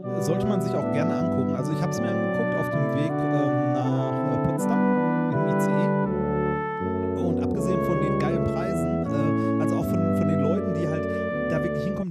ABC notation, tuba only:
X:1
M:4/4
L:1/8
Q:1/4=80
K:G
V:1 name="Tuba" clef=bass
B,,2 A,, G,, D, A,, B,, C, | D, B,, C, D, G, E, D, D, | D,, z F,,2 ^C,,3 E,, | A,,2 G,,2 F,,2 D,,2 |]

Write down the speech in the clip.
sollte man sich auch gerne angucken. Also ich habe es mir angeguckt auf dem Weg ähm, nach äh, Potsdam im ICE. Und abgesehen von den geilen Preisen, äh, also auch von, von den Leuten, die halt da wirklich hinkommen,